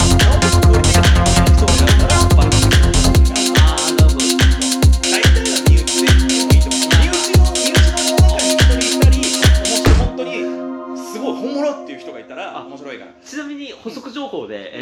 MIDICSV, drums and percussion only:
0, 0, Header, 1, 2, 480
1, 0, Start_track
1, 0, Tempo, 419580
1, 1679, Time_signature, 4, 2, 24, 8
1, 15481, End_track
2, 0, Start_track
2, 0, Title_t, "Drums"
2, 0, Note_on_c, 9, 46, 117
2, 115, Note_off_c, 9, 46, 0
2, 120, Note_on_c, 9, 42, 52
2, 121, Note_on_c, 9, 70, 87
2, 231, Note_off_c, 9, 70, 0
2, 231, Note_on_c, 9, 70, 76
2, 235, Note_off_c, 9, 42, 0
2, 240, Note_on_c, 9, 36, 122
2, 240, Note_on_c, 9, 39, 119
2, 240, Note_on_c, 9, 42, 53
2, 345, Note_off_c, 9, 70, 0
2, 354, Note_off_c, 9, 36, 0
2, 355, Note_off_c, 9, 39, 0
2, 355, Note_off_c, 9, 42, 0
2, 360, Note_on_c, 9, 42, 25
2, 363, Note_on_c, 9, 70, 41
2, 475, Note_off_c, 9, 42, 0
2, 478, Note_off_c, 9, 70, 0
2, 480, Note_on_c, 9, 46, 108
2, 595, Note_off_c, 9, 46, 0
2, 598, Note_on_c, 9, 70, 92
2, 600, Note_on_c, 9, 42, 53
2, 712, Note_off_c, 9, 70, 0
2, 713, Note_on_c, 9, 70, 72
2, 715, Note_off_c, 9, 42, 0
2, 720, Note_on_c, 9, 36, 118
2, 720, Note_on_c, 9, 42, 51
2, 828, Note_off_c, 9, 70, 0
2, 834, Note_off_c, 9, 36, 0
2, 834, Note_off_c, 9, 42, 0
2, 840, Note_on_c, 9, 42, 26
2, 844, Note_on_c, 9, 70, 39
2, 954, Note_off_c, 9, 42, 0
2, 958, Note_off_c, 9, 70, 0
2, 960, Note_on_c, 9, 46, 110
2, 1073, Note_on_c, 9, 70, 89
2, 1075, Note_off_c, 9, 46, 0
2, 1080, Note_on_c, 9, 42, 52
2, 1188, Note_off_c, 9, 70, 0
2, 1195, Note_off_c, 9, 42, 0
2, 1196, Note_on_c, 9, 70, 67
2, 1200, Note_on_c, 9, 36, 126
2, 1200, Note_on_c, 9, 39, 127
2, 1200, Note_on_c, 9, 42, 53
2, 1310, Note_off_c, 9, 70, 0
2, 1314, Note_off_c, 9, 36, 0
2, 1315, Note_off_c, 9, 39, 0
2, 1315, Note_off_c, 9, 42, 0
2, 1319, Note_on_c, 9, 70, 41
2, 1320, Note_on_c, 9, 42, 25
2, 1433, Note_off_c, 9, 70, 0
2, 1435, Note_off_c, 9, 42, 0
2, 1440, Note_on_c, 9, 46, 116
2, 1554, Note_off_c, 9, 46, 0
2, 1560, Note_on_c, 9, 42, 54
2, 1560, Note_on_c, 9, 70, 75
2, 1674, Note_off_c, 9, 70, 0
2, 1674, Note_on_c, 9, 70, 70
2, 1675, Note_off_c, 9, 42, 0
2, 1680, Note_on_c, 9, 36, 127
2, 1680, Note_on_c, 9, 42, 49
2, 1789, Note_off_c, 9, 70, 0
2, 1794, Note_off_c, 9, 36, 0
2, 1795, Note_off_c, 9, 42, 0
2, 1800, Note_on_c, 9, 42, 25
2, 1804, Note_on_c, 9, 70, 38
2, 1915, Note_off_c, 9, 42, 0
2, 1919, Note_off_c, 9, 70, 0
2, 1920, Note_on_c, 9, 46, 118
2, 2035, Note_off_c, 9, 46, 0
2, 2039, Note_on_c, 9, 70, 82
2, 2040, Note_on_c, 9, 42, 49
2, 2153, Note_off_c, 9, 70, 0
2, 2155, Note_off_c, 9, 42, 0
2, 2160, Note_on_c, 9, 36, 125
2, 2160, Note_on_c, 9, 39, 119
2, 2160, Note_on_c, 9, 42, 51
2, 2167, Note_on_c, 9, 70, 64
2, 2274, Note_off_c, 9, 36, 0
2, 2275, Note_off_c, 9, 39, 0
2, 2275, Note_off_c, 9, 42, 0
2, 2280, Note_on_c, 9, 42, 26
2, 2281, Note_off_c, 9, 70, 0
2, 2281, Note_on_c, 9, 70, 39
2, 2395, Note_off_c, 9, 42, 0
2, 2395, Note_off_c, 9, 70, 0
2, 2400, Note_on_c, 9, 46, 110
2, 2515, Note_off_c, 9, 46, 0
2, 2520, Note_on_c, 9, 42, 51
2, 2523, Note_on_c, 9, 70, 89
2, 2635, Note_off_c, 9, 42, 0
2, 2635, Note_off_c, 9, 70, 0
2, 2635, Note_on_c, 9, 70, 66
2, 2640, Note_on_c, 9, 36, 119
2, 2640, Note_on_c, 9, 42, 49
2, 2750, Note_off_c, 9, 70, 0
2, 2754, Note_off_c, 9, 36, 0
2, 2755, Note_off_c, 9, 42, 0
2, 2760, Note_on_c, 9, 42, 27
2, 2762, Note_on_c, 9, 70, 39
2, 2875, Note_off_c, 9, 42, 0
2, 2876, Note_off_c, 9, 70, 0
2, 2880, Note_on_c, 9, 46, 110
2, 2994, Note_off_c, 9, 46, 0
2, 2999, Note_on_c, 9, 70, 86
2, 3000, Note_on_c, 9, 42, 52
2, 3114, Note_off_c, 9, 42, 0
2, 3114, Note_off_c, 9, 70, 0
2, 3120, Note_on_c, 9, 36, 121
2, 3120, Note_on_c, 9, 39, 120
2, 3120, Note_on_c, 9, 42, 52
2, 3121, Note_on_c, 9, 70, 71
2, 3234, Note_off_c, 9, 36, 0
2, 3234, Note_off_c, 9, 39, 0
2, 3234, Note_off_c, 9, 42, 0
2, 3234, Note_off_c, 9, 70, 0
2, 3234, Note_on_c, 9, 70, 45
2, 3240, Note_on_c, 9, 42, 25
2, 3349, Note_off_c, 9, 70, 0
2, 3354, Note_off_c, 9, 42, 0
2, 3360, Note_on_c, 9, 46, 112
2, 3474, Note_off_c, 9, 46, 0
2, 3479, Note_on_c, 9, 70, 78
2, 3480, Note_on_c, 9, 42, 51
2, 3593, Note_off_c, 9, 70, 0
2, 3595, Note_off_c, 9, 42, 0
2, 3600, Note_on_c, 9, 36, 120
2, 3600, Note_on_c, 9, 42, 48
2, 3603, Note_on_c, 9, 70, 69
2, 3714, Note_off_c, 9, 36, 0
2, 3714, Note_off_c, 9, 42, 0
2, 3718, Note_off_c, 9, 70, 0
2, 3720, Note_on_c, 9, 42, 25
2, 3721, Note_on_c, 9, 70, 39
2, 3835, Note_off_c, 9, 42, 0
2, 3835, Note_off_c, 9, 70, 0
2, 3840, Note_on_c, 9, 46, 108
2, 3955, Note_off_c, 9, 46, 0
2, 3958, Note_on_c, 9, 70, 72
2, 3960, Note_on_c, 9, 42, 50
2, 4073, Note_off_c, 9, 70, 0
2, 4075, Note_off_c, 9, 42, 0
2, 4078, Note_on_c, 9, 70, 61
2, 4080, Note_on_c, 9, 36, 119
2, 4080, Note_on_c, 9, 39, 117
2, 4080, Note_on_c, 9, 42, 52
2, 4193, Note_off_c, 9, 70, 0
2, 4194, Note_off_c, 9, 36, 0
2, 4195, Note_off_c, 9, 39, 0
2, 4195, Note_off_c, 9, 42, 0
2, 4200, Note_on_c, 9, 42, 25
2, 4201, Note_on_c, 9, 70, 39
2, 4315, Note_off_c, 9, 42, 0
2, 4315, Note_off_c, 9, 70, 0
2, 4320, Note_on_c, 9, 46, 104
2, 4434, Note_on_c, 9, 70, 79
2, 4435, Note_off_c, 9, 46, 0
2, 4440, Note_on_c, 9, 42, 51
2, 4549, Note_off_c, 9, 70, 0
2, 4554, Note_off_c, 9, 42, 0
2, 4558, Note_on_c, 9, 70, 72
2, 4560, Note_on_c, 9, 36, 118
2, 4560, Note_on_c, 9, 42, 50
2, 4672, Note_off_c, 9, 70, 0
2, 4674, Note_off_c, 9, 36, 0
2, 4675, Note_off_c, 9, 42, 0
2, 4678, Note_on_c, 9, 70, 42
2, 4680, Note_on_c, 9, 42, 26
2, 4792, Note_off_c, 9, 70, 0
2, 4795, Note_off_c, 9, 42, 0
2, 4800, Note_on_c, 9, 46, 108
2, 4914, Note_on_c, 9, 70, 84
2, 4915, Note_off_c, 9, 46, 0
2, 4920, Note_on_c, 9, 42, 53
2, 5029, Note_off_c, 9, 70, 0
2, 5035, Note_off_c, 9, 42, 0
2, 5040, Note_on_c, 9, 36, 115
2, 5040, Note_on_c, 9, 39, 116
2, 5040, Note_on_c, 9, 42, 52
2, 5043, Note_on_c, 9, 70, 61
2, 5154, Note_off_c, 9, 36, 0
2, 5154, Note_off_c, 9, 39, 0
2, 5154, Note_off_c, 9, 42, 0
2, 5157, Note_off_c, 9, 70, 0
2, 5160, Note_on_c, 9, 42, 25
2, 5160, Note_on_c, 9, 70, 39
2, 5274, Note_off_c, 9, 70, 0
2, 5275, Note_off_c, 9, 42, 0
2, 5280, Note_on_c, 9, 46, 106
2, 5394, Note_on_c, 9, 70, 85
2, 5395, Note_off_c, 9, 46, 0
2, 5400, Note_on_c, 9, 42, 50
2, 5508, Note_off_c, 9, 70, 0
2, 5515, Note_off_c, 9, 42, 0
2, 5520, Note_on_c, 9, 36, 113
2, 5520, Note_on_c, 9, 42, 51
2, 5527, Note_on_c, 9, 70, 63
2, 5634, Note_off_c, 9, 36, 0
2, 5635, Note_off_c, 9, 42, 0
2, 5637, Note_off_c, 9, 70, 0
2, 5637, Note_on_c, 9, 70, 41
2, 5640, Note_on_c, 9, 42, 26
2, 5751, Note_off_c, 9, 70, 0
2, 5755, Note_off_c, 9, 42, 0
2, 5760, Note_on_c, 9, 46, 107
2, 5875, Note_off_c, 9, 46, 0
2, 5879, Note_on_c, 9, 70, 79
2, 5880, Note_on_c, 9, 42, 52
2, 5993, Note_off_c, 9, 70, 0
2, 5994, Note_off_c, 9, 42, 0
2, 5999, Note_on_c, 9, 70, 59
2, 6000, Note_on_c, 9, 36, 113
2, 6000, Note_on_c, 9, 39, 114
2, 6000, Note_on_c, 9, 42, 53
2, 6113, Note_off_c, 9, 70, 0
2, 6114, Note_off_c, 9, 36, 0
2, 6114, Note_off_c, 9, 39, 0
2, 6114, Note_off_c, 9, 42, 0
2, 6120, Note_on_c, 9, 42, 26
2, 6129, Note_on_c, 9, 70, 34
2, 6234, Note_off_c, 9, 42, 0
2, 6240, Note_on_c, 9, 46, 96
2, 6243, Note_off_c, 9, 70, 0
2, 6354, Note_off_c, 9, 46, 0
2, 6360, Note_on_c, 9, 42, 52
2, 6363, Note_on_c, 9, 70, 81
2, 6474, Note_off_c, 9, 42, 0
2, 6476, Note_off_c, 9, 70, 0
2, 6476, Note_on_c, 9, 70, 69
2, 6480, Note_on_c, 9, 36, 114
2, 6480, Note_on_c, 9, 42, 50
2, 6590, Note_off_c, 9, 70, 0
2, 6594, Note_off_c, 9, 36, 0
2, 6594, Note_off_c, 9, 42, 0
2, 6600, Note_on_c, 9, 42, 27
2, 6607, Note_on_c, 9, 70, 37
2, 6715, Note_off_c, 9, 42, 0
2, 6720, Note_on_c, 9, 46, 103
2, 6721, Note_off_c, 9, 70, 0
2, 6835, Note_off_c, 9, 46, 0
2, 6840, Note_on_c, 9, 42, 53
2, 6844, Note_on_c, 9, 70, 78
2, 6954, Note_off_c, 9, 42, 0
2, 6956, Note_off_c, 9, 70, 0
2, 6956, Note_on_c, 9, 70, 64
2, 6960, Note_on_c, 9, 36, 117
2, 6960, Note_on_c, 9, 39, 112
2, 6960, Note_on_c, 9, 42, 52
2, 7071, Note_off_c, 9, 70, 0
2, 7074, Note_off_c, 9, 36, 0
2, 7075, Note_off_c, 9, 39, 0
2, 7075, Note_off_c, 9, 42, 0
2, 7080, Note_on_c, 9, 42, 25
2, 7083, Note_on_c, 9, 70, 39
2, 7195, Note_off_c, 9, 42, 0
2, 7197, Note_off_c, 9, 70, 0
2, 7200, Note_on_c, 9, 46, 103
2, 7315, Note_off_c, 9, 46, 0
2, 7320, Note_on_c, 9, 42, 51
2, 7323, Note_on_c, 9, 70, 73
2, 7434, Note_off_c, 9, 42, 0
2, 7437, Note_off_c, 9, 70, 0
2, 7440, Note_on_c, 9, 36, 115
2, 7440, Note_on_c, 9, 42, 54
2, 7448, Note_on_c, 9, 70, 64
2, 7554, Note_off_c, 9, 36, 0
2, 7554, Note_off_c, 9, 42, 0
2, 7560, Note_on_c, 9, 42, 27
2, 7563, Note_off_c, 9, 70, 0
2, 7564, Note_on_c, 9, 70, 34
2, 7674, Note_off_c, 9, 42, 0
2, 7679, Note_off_c, 9, 70, 0
2, 7680, Note_on_c, 9, 46, 107
2, 7794, Note_off_c, 9, 46, 0
2, 7800, Note_on_c, 9, 42, 52
2, 7805, Note_on_c, 9, 70, 79
2, 7914, Note_off_c, 9, 42, 0
2, 7920, Note_off_c, 9, 70, 0
2, 7920, Note_on_c, 9, 36, 112
2, 7920, Note_on_c, 9, 39, 117
2, 7920, Note_on_c, 9, 42, 56
2, 7920, Note_on_c, 9, 70, 61
2, 8029, Note_off_c, 9, 70, 0
2, 8029, Note_on_c, 9, 70, 34
2, 8034, Note_off_c, 9, 36, 0
2, 8034, Note_off_c, 9, 39, 0
2, 8034, Note_off_c, 9, 42, 0
2, 8040, Note_on_c, 9, 42, 27
2, 8144, Note_off_c, 9, 70, 0
2, 8154, Note_off_c, 9, 42, 0
2, 8160, Note_on_c, 9, 46, 97
2, 8274, Note_off_c, 9, 46, 0
2, 8280, Note_on_c, 9, 42, 55
2, 8283, Note_on_c, 9, 70, 70
2, 8392, Note_off_c, 9, 70, 0
2, 8392, Note_on_c, 9, 70, 63
2, 8394, Note_off_c, 9, 42, 0
2, 8400, Note_on_c, 9, 36, 110
2, 8400, Note_on_c, 9, 42, 56
2, 8507, Note_off_c, 9, 70, 0
2, 8514, Note_off_c, 9, 36, 0
2, 8515, Note_off_c, 9, 42, 0
2, 8520, Note_on_c, 9, 42, 28
2, 8532, Note_on_c, 9, 70, 40
2, 8634, Note_off_c, 9, 42, 0
2, 8640, Note_on_c, 9, 46, 97
2, 8646, Note_off_c, 9, 70, 0
2, 8755, Note_off_c, 9, 46, 0
2, 8760, Note_on_c, 9, 42, 55
2, 8764, Note_on_c, 9, 70, 84
2, 8875, Note_off_c, 9, 42, 0
2, 8875, Note_off_c, 9, 70, 0
2, 8875, Note_on_c, 9, 70, 66
2, 8880, Note_on_c, 9, 36, 110
2, 8880, Note_on_c, 9, 39, 118
2, 8880, Note_on_c, 9, 42, 57
2, 8989, Note_off_c, 9, 70, 0
2, 8994, Note_off_c, 9, 36, 0
2, 8995, Note_off_c, 9, 39, 0
2, 8995, Note_off_c, 9, 42, 0
2, 9000, Note_on_c, 9, 42, 27
2, 9000, Note_on_c, 9, 70, 36
2, 9114, Note_off_c, 9, 70, 0
2, 9115, Note_off_c, 9, 42, 0
2, 9120, Note_on_c, 9, 46, 106
2, 9233, Note_on_c, 9, 70, 77
2, 9235, Note_off_c, 9, 46, 0
2, 9240, Note_on_c, 9, 42, 55
2, 9347, Note_off_c, 9, 70, 0
2, 9355, Note_off_c, 9, 42, 0
2, 9356, Note_on_c, 9, 70, 68
2, 9360, Note_on_c, 9, 36, 115
2, 9360, Note_on_c, 9, 42, 53
2, 9471, Note_off_c, 9, 70, 0
2, 9474, Note_off_c, 9, 36, 0
2, 9475, Note_off_c, 9, 42, 0
2, 9479, Note_on_c, 9, 70, 40
2, 9480, Note_on_c, 9, 42, 27
2, 9593, Note_off_c, 9, 70, 0
2, 9595, Note_off_c, 9, 42, 0
2, 9600, Note_on_c, 9, 46, 108
2, 9715, Note_off_c, 9, 46, 0
2, 9720, Note_on_c, 9, 42, 55
2, 9726, Note_on_c, 9, 70, 74
2, 9835, Note_off_c, 9, 42, 0
2, 9840, Note_off_c, 9, 70, 0
2, 9840, Note_on_c, 9, 36, 112
2, 9840, Note_on_c, 9, 39, 122
2, 9840, Note_on_c, 9, 42, 55
2, 9841, Note_on_c, 9, 70, 68
2, 9954, Note_off_c, 9, 36, 0
2, 9955, Note_off_c, 9, 39, 0
2, 9955, Note_off_c, 9, 42, 0
2, 9955, Note_off_c, 9, 70, 0
2, 9960, Note_on_c, 9, 42, 27
2, 9970, Note_on_c, 9, 70, 34
2, 10074, Note_off_c, 9, 42, 0
2, 10080, Note_on_c, 9, 46, 104
2, 10085, Note_off_c, 9, 70, 0
2, 10194, Note_off_c, 9, 46, 0
2, 10200, Note_on_c, 9, 42, 58
2, 10200, Note_on_c, 9, 70, 73
2, 10314, Note_off_c, 9, 42, 0
2, 10315, Note_off_c, 9, 70, 0
2, 10320, Note_on_c, 9, 36, 115
2, 10320, Note_on_c, 9, 42, 57
2, 10321, Note_on_c, 9, 70, 66
2, 10434, Note_off_c, 9, 36, 0
2, 10435, Note_off_c, 9, 42, 0
2, 10435, Note_off_c, 9, 70, 0
2, 10437, Note_on_c, 9, 70, 39
2, 10440, Note_on_c, 9, 42, 28
2, 10551, Note_off_c, 9, 70, 0
2, 10554, Note_off_c, 9, 42, 0
2, 10560, Note_on_c, 9, 46, 104
2, 10674, Note_off_c, 9, 46, 0
2, 10680, Note_on_c, 9, 46, 62
2, 10680, Note_on_c, 9, 70, 74
2, 10794, Note_off_c, 9, 70, 0
2, 10795, Note_off_c, 9, 46, 0
2, 10800, Note_on_c, 9, 36, 112
2, 10800, Note_on_c, 9, 39, 126
2, 10800, Note_on_c, 9, 42, 56
2, 10800, Note_on_c, 9, 70, 67
2, 10914, Note_off_c, 9, 36, 0
2, 10914, Note_off_c, 9, 39, 0
2, 10914, Note_off_c, 9, 42, 0
2, 10915, Note_off_c, 9, 70, 0
2, 10920, Note_on_c, 9, 42, 27
2, 10922, Note_on_c, 9, 70, 41
2, 11034, Note_off_c, 9, 42, 0
2, 11037, Note_off_c, 9, 70, 0
2, 11040, Note_on_c, 9, 46, 109
2, 11154, Note_off_c, 9, 46, 0
2, 11160, Note_on_c, 9, 42, 56
2, 11168, Note_on_c, 9, 70, 82
2, 11275, Note_off_c, 9, 42, 0
2, 11280, Note_on_c, 9, 36, 111
2, 11280, Note_on_c, 9, 38, 108
2, 11282, Note_off_c, 9, 70, 0
2, 11394, Note_off_c, 9, 36, 0
2, 11394, Note_off_c, 9, 38, 0
2, 15481, End_track
0, 0, End_of_file